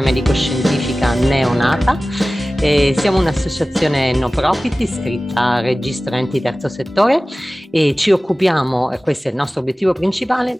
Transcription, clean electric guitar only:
0.00 0.25 F3 medium
0.00 0.64 D4 medium
0.00 0.82 F4 medium
0.07 0.44 B3 medium
0.26 1.80 F3 medium
0.46 1.60 B3 medium
0.65 1.02 D4 medium
0.84 1.21 F4 medium
1.03 1.41 D4 medium
1.22 1.84 F4 medium
1.42 1.85 D4 medium
1.61 1.85 B3 medium
1.81 1.99 G3 medium
2.00 3.40 G3 medium
2.19 2.57 E4 medium
2.39 2.77 C4 soft
2.58 2.97 E4 medium
2.78 3.15 C4 medium
2.97 3.07 D4 medium
3.07 3.40 E4 soft
3.17 3.35 C4 medium
3.36 3.54 C4 medium
3.55 4.92 C4 medium
3.75 4.14 A4 medium
3.94 4.32 F4 soft
4.14 4.52 A4 medium
4.33 4.71 F4 soft
4.52 4.97 A4 medium
4.72 4.94 F4 soft
4.88 9.12 G3 medium
4.88 9.16 B3 medium
4.95 9.19 D4 medium
4.95 9.22 A4 medium

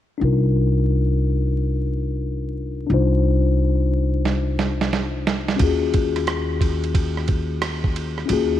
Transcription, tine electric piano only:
0.18 2.85 D4 medium
0.18 2.86 D#4 medium
0.22 2.87 F4 medium
0.22 2.89 A#4 medium
2.87 5.54 D4 medium
2.87 5.56 D#4 medium
2.91 5.57 F4 medium
2.91 5.58 C5 medium
5.56 8.24 C#4 medium
5.56 8.25 F4 medium
5.61 8.26 F#4 medium
5.61 8.28 G#4 medium
8.26 8.60 C#4 medium
8.26 8.60 F4 medium
8.31 8.60 F#4 medium
8.31 8.60 G#4 medium

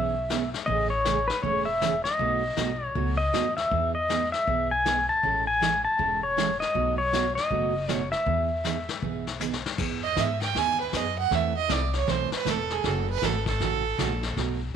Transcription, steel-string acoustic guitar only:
0.00 0.13 E3 medium
0.00 0.14 B3 medium
0.00 0.14 C#4 medium
0.00 0.14 G#4 medium
0.30 0.41 E3 medium
0.30 0.41 B3 medium
0.30 0.42 C#4 medium
0.30 0.42 G#4 medium
0.67 0.89 C#3 medium
0.67 0.89 E3 medium
0.67 0.89 A3 medium
0.67 0.89 C#4 medium
0.67 0.90 G#4 medium
1.05 1.17 C#3 medium
1.05 1.17 E3 medium
1.05 1.17 A3 medium
1.05 1.17 C#4 medium
1.05 1.18 G#4 medium
1.44 1.65 C#3 medium
1.44 1.65 E3 medium
1.44 1.65 A3 medium
1.44 1.66 C#4 medium
1.44 1.66 G#4 medium
1.81 1.93 C#3 medium
1.81 1.93 E3 medium
1.81 1.93 A3 medium
1.81 1.93 C#4 medium
1.81 1.93 G#4 medium
2.19 2.41 B2 medium
2.19 2.41 F#3 medium
2.19 2.41 A3 medium
2.19 2.41 D#4 medium
2.19 2.42 F#4 medium
2.57 2.69 B2 medium
2.57 2.69 F#3 medium
2.57 2.69 A3 medium
2.57 2.69 D#4 medium
2.57 2.69 F#4 medium
2.95 3.17 B2 medium
2.95 3.17 F#3 medium
2.95 3.17 A3 medium
2.95 3.17 D#4 medium
2.95 3.17 F#4 medium
3.33 3.44 B2 medium
3.33 3.45 F#3 medium
3.33 3.45 A3 medium
3.33 3.45 D#4 medium
3.33 3.45 F#4 medium
3.71 3.93 E3 medium
3.71 3.93 B3 medium
3.71 3.93 D#4 medium
3.71 3.93 G#4 medium
4.08 4.20 E3 medium
4.08 4.21 B3 medium
4.08 4.21 D#4 medium
4.08 4.21 G#4 medium
4.47 4.69 E3 medium
4.47 4.69 B3 medium
4.47 4.69 D#4 medium
4.47 4.69 G#4 medium
4.85 4.97 E3 medium
4.85 4.97 B3 medium
4.85 4.97 D#4 medium
4.85 4.97 G#4 medium
5.23 5.45 E3 medium
5.23 5.45 G#3 medium
5.23 5.45 C#4 medium
5.23 5.45 E4 medium
5.23 5.46 A4 medium
5.61 5.72 E3 medium
5.61 5.72 G#3 medium
5.61 5.73 C#4 medium
5.61 5.73 E4 medium
5.61 5.73 A4 medium
5.98 6.20 E3 medium
5.98 6.20 G#3 medium
5.98 6.20 C#4 medium
5.98 6.21 E4 medium
5.98 6.21 A4 medium
6.37 6.48 E3 medium
6.37 6.49 G#3 medium
6.37 6.49 C#4 medium
6.37 6.49 E4 medium
6.37 6.49 A4 medium
6.74 6.96 B2 medium
6.74 6.96 F#3 medium
6.74 6.96 A3 medium
6.74 6.97 D#4 medium
6.74 6.97 F#4 medium
7.12 7.24 B2 medium
7.12 7.24 F#3 medium
7.12 7.25 A3 medium
7.12 7.25 D#4 medium
7.12 7.25 F#4 medium
7.50 7.72 B2 medium
7.50 7.72 F#3 medium
7.50 7.72 A3 medium
7.50 7.73 D#4 medium
7.50 7.73 F#4 medium
7.88 8.00 B2 medium
7.88 8.00 F#3 medium
7.88 8.00 A3 medium
7.88 8.01 D#4 medium
7.88 8.01 F#4 medium
8.26 8.48 E3 medium
8.26 8.48 B3 medium
8.26 8.48 D#4 medium
8.26 8.49 G#4 medium
8.64 8.76 E3 medium
8.64 8.76 B3 medium
8.64 8.76 D#4 medium
8.64 8.77 G#4 medium
9.02 9.24 E3 medium
9.02 9.24 B3 medium
9.02 9.24 D#4 medium
9.02 9.25 G#4 medium
9.40 9.52 E3 medium
9.40 9.52 B3 medium
9.40 9.52 D#4 medium
9.40 9.53 G#4 medium
9.77 10.00 E3 medium
9.77 10.00 B3 medium
9.77 10.00 D#4 medium
9.77 10.01 G#4 medium
10.15 10.28 E3 medium
10.15 10.28 B3 medium
10.15 10.28 D#4 medium
10.15 10.28 G#4 medium
10.54 10.76 E3 medium
10.54 10.77 B3 medium
10.54 10.77 D#4 medium
10.54 10.77 G#4 medium
10.92 11.04 E3 medium
10.92 11.04 B3 medium
10.92 11.05 D#4 medium
10.92 11.05 G#4 medium
11.30 11.52 E3 medium
11.30 11.53 A3 medium
11.30 11.53 C4 medium
11.30 11.53 E4 medium
11.30 11.53 B4 medium
11.69 11.80 E3 medium
11.69 11.81 A3 medium
11.69 11.81 C4 medium
11.69 11.81 E4 medium
11.69 11.81 B4 medium
12.06 12.28 E3 medium
12.06 12.29 A3 medium
12.06 12.29 C4 medium
12.06 12.29 E4 medium
12.06 12.29 B4 medium
12.44 12.57 E3 medium
12.44 12.57 A3 medium
12.44 12.57 C4 medium
12.44 12.57 E4 medium
12.44 12.57 B4 medium
12.84 13.05 C#3 medium
12.84 13.05 E3 medium
12.84 13.06 A3 medium
12.84 13.06 C#4 medium
12.84 13.06 F#4 medium
13.22 13.33 C#3 medium
13.22 13.34 E3 medium
13.22 13.34 A3 medium
13.22 13.34 C#4 medium
13.22 13.34 F#4 medium
13.60 13.82 C#3 medium
13.60 13.82 E3 medium
13.60 13.82 A3 medium
13.60 13.82 C#4 medium
13.60 13.82 F#4 medium
13.98 14.10 C#3 medium
13.98 14.10 E3 medium
13.98 14.10 A3 medium
13.98 14.10 C#4 medium
13.98 14.10 F#4 medium
14.36 14.58 B2 medium
14.36 14.58 F#3 medium
14.36 14.58 A3 medium
14.36 14.59 D#4 medium
14.36 14.59 F#4 medium

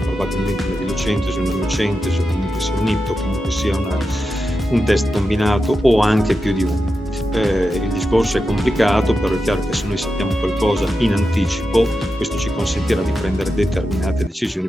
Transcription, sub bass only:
0.19 0.53 E1 medium
0.59 0.79 E1 medium
0.88 1.08 E1 medium
1.16 1.52 A1 medium
1.62 1.95 A1 medium
2.02 2.38 E2 medium
2.48 2.81 A1 loud
2.88 3.08 A1 medium
3.16 3.37 A1 medium
3.45 3.81 C#2 loud
3.90 4.24 C#2 medium
4.31 4.67 G#1 medium
4.77 5.10 C#2 medium
5.17 5.37 C#2 medium
5.45 5.65 C#2 medium
5.74 6.10 F#1 medium
6.20 6.53 F#1 medium
6.59 6.95 C#2 medium
7.05 7.38 F#1 medium
7.45 7.65 F#1 medium
7.74 7.94 F#1 medium
8.02 8.38 E1 loud
8.48 8.81 E1 medium
8.88 9.24 B1 medium
9.33 9.67 E1 medium
9.73 9.94 E1 medium
10.02 10.22 E1 medium
10.31 10.66 A1 loud
10.76 11.10 A1 medium
11.16 11.52 E2 medium
11.62 11.96 A1 loud
12.02 12.22 A1 medium
12.31 12.51 A1 medium
12.59 12.95 C#2 loud
13.05 13.38 C#2 medium
13.45 13.81 G#1 medium
13.91 14.24 C#2 loud

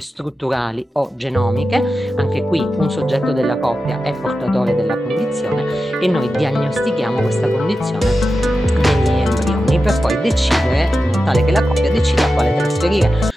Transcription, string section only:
1.35 3.00 G2 medium
1.35 3.00 D3 medium
1.35 3.00 B3 medium
1.35 3.00 A4 medium
3.01 4.66 C2 medium
3.01 4.66 C3 medium
3.01 4.66 D4 medium
3.01 4.66 E4 medium
4.68 6.33 D2 medium
4.68 6.33 D3 medium
4.68 6.33 A3 medium
4.68 6.33 F#4 medium
6.35 8.00 A2 medium
6.35 8.00 C3 medium
6.35 8.00 E3 medium
6.35 8.00 B4 medium
8.01 9.67 G3 medium
8.01 11.31 D4 medium
8.01 9.67 A4 medium
8.01 9.66 B4 medium
9.68 11.33 C3 medium
9.68 11.33 C4 medium
9.68 11.33 E4 loud
11.35 13.00 D3 medium
11.35 13.00 D4 medium
11.35 13.00 F#4 medium
11.35 13.00 A4 medium
13.02 13.31 A3 medium
13.02 13.31 E4 medium
13.02 13.31 A4 medium
13.02 13.31 B4 medium

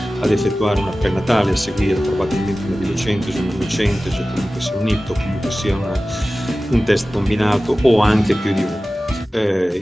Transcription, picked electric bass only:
0.00 0.47 B1 medium
0.51 muted picked electric bass stroke soft
0.76 1.00 A1 medium
1.02 1.50 E1 medium
1.53 1.78 A1 medium
1.79 2.28 D2 medium
2.31 2.80 G1 medium
2.83 3.08 E1 medium
3.10 3.34 A1 loud
3.35 3.60 B1 medium
3.60 3.85 A1 medium
3.86 4.11 E1 medium
4.12 4.62 B1 medium
4.66 muted picked electric bass stroke soft
4.91 5.16 A1 medium
5.17 5.66 E1 medium
5.70 6.19 A1 medium
6.22 6.47 B1 medium
6.49 6.73 D2 medium
6.74 7.23 E1 loud
7.26 7.75 A#1 medium
7.78 8.03 E1 medium
8.05 8.29 C2 medium
8.32 8.80 G2 medium
8.84 muted picked electric bass stroke soft
9.09 9.26 E2 medium

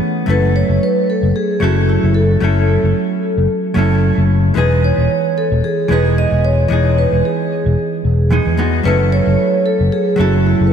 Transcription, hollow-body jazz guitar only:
0.00 0.25 E3 medium
0.00 0.25 A3 medium
0.00 0.26 B3 medium
0.00 0.26 C#4 medium
0.00 0.27 G#4 loud
0.26 1.58 F#3 medium
0.26 1.59 A3 medium
0.26 1.59 C#4 medium
0.26 1.60 E4 medium
0.30 1.60 A4 medium
1.60 2.39 F#3 medium
1.60 2.39 A3 medium
1.60 2.40 C#4 medium
1.60 2.40 E4 medium
1.60 2.40 A4 medium
2.40 3.73 F#3 medium
2.40 3.73 A3 medium
2.40 3.73 C#4 medium
2.40 3.74 E4 medium
2.44 3.75 A4 medium
3.74 4.53 F#3 medium
3.74 4.53 A3 medium
3.74 4.54 C#4 medium
3.74 4.54 E4 medium
3.78 4.55 A4 medium
4.54 5.87 E3 medium
4.54 5.87 G#3 medium
4.54 5.88 B3 medium
4.54 5.88 D#4 medium
4.58 5.89 G#4 medium
5.88 6.67 E3 medium
5.88 6.67 G#3 medium
5.88 6.68 B3 medium
5.88 6.69 D#4 medium
5.93 6.69 G#4 medium
6.68 8.01 E3 medium
6.68 8.02 G#3 medium
6.68 8.02 B3 medium
6.68 8.03 D#4 medium
6.73 8.03 G#4 medium
8.31 8.55 E3 medium
8.31 8.56 G#3 medium
8.31 8.56 B3 medium
8.31 8.56 D#4 medium
8.31 8.56 G#4 medium
8.57 8.82 E3 medium
8.57 8.82 G#3 medium
8.57 8.82 B3 medium
8.57 8.83 D#4 medium
8.57 8.83 F#4 medium
8.83 10.15 F#3 medium
8.83 10.16 A3 medium
8.83 10.16 C#4 medium
8.83 10.17 E4 medium
8.83 10.17 A4 medium
10.16 10.73 F#3 medium
10.16 10.73 A3 medium
10.16 10.73 C#4 medium
10.16 10.73 E4 medium
10.21 10.73 A4 medium

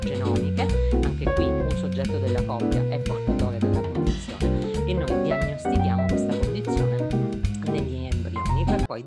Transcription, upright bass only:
0.02 0.34 G2 medium
0.35 0.68 F#2 medium
0.69 1.02 B1 medium
1.02 1.36 D2 medium
1.36 1.47 E2 medium
1.47 1.58 D2 soft
1.59 1.70 C2 medium
1.70 2.03 F#2 medium
2.04 2.37 G2 medium
2.38 2.71 A2 medium
2.71 3.04 B2 loud
3.05 3.38 A#2 medium
3.39 3.72 G2 loud
3.72 4.06 F2 medium
4.06 4.39 D#2 medium
4.40 4.60 C2 medium
4.62 muted upright bass stroke soft
4.74 5.07 D2 medium
5.07 5.28 D#2 medium
5.29 muted upright bass stroke soft
5.41 5.74 E2 medium
5.74 6.08 F#2 loud
6.08 6.41 G#2 medium
6.42 6.75 A#2 medium
6.76 7.09 B2 medium
7.10 7.22 C3 medium
7.22 7.32 A#2 medium
7.33 7.43 G2 medium
7.43 7.77 G#2 medium
7.78 8.10 E2 medium
8.11 8.44 F2 medium
8.45 8.78 F1 medium
8.79 8.86 G1 loud

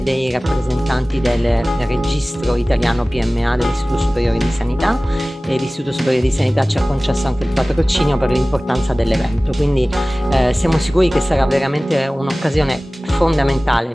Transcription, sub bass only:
0.46 1.62 G#1 loud
1.65 2.00 F#1 loud
2.04 2.25 G#1 medium
2.44 3.59 G#1 loud
3.63 4.78 G#1 loud
4.81 5.16 F#1 loud
6.23 6.37 G#1 medium
6.38 6.74 G#2 medium
6.78 7.93 G#1 loud
7.96 8.32 F#1 loud
8.36 8.57 G#1 medium
8.76 9.91 G#1 loud
9.94 11.09 G#1 loud
11.13 11.48 F#1 loud
13.10 13.80 G#1 loud

